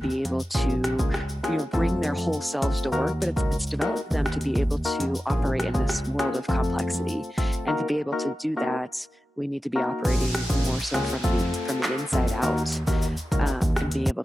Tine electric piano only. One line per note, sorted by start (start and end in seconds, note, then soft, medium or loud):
0.25 0.38 F2 medium
0.55 0.95 A#1 loud
0.99 1.39 C#2 medium
1.74 2.13 F2 loud
2.18 2.31 F2 medium
2.92 3.32 D#2 loud
3.37 3.77 C#2 medium
4.11 4.51 D#2 loud
4.56 4.82 D#2 medium
5.00 5.13 F2 medium
5.30 5.70 A#1 loud
5.75 6.14 C#2 medium
6.49 6.89 F2 loud
6.93 7.07 F2 medium
10.05 10.45 A#1 loud
10.50 10.76 A#1 loud
10.94 11.07 C#2 loud
11.24 11.51 F2 loud
12.13 12.26 F2 medium
12.43 12.83 D#2 loud
12.88 13.14 D#2 loud
13.32 13.45 C#2 medium
13.62 14.02 D#2 loud
14.06 14.11 F2 medium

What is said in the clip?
be able to you know bring their whole selves to work but it's it's developed them to be able to operate in this world of complexity and to be able to do that we need to be operating more so from the from the inside out um, and be able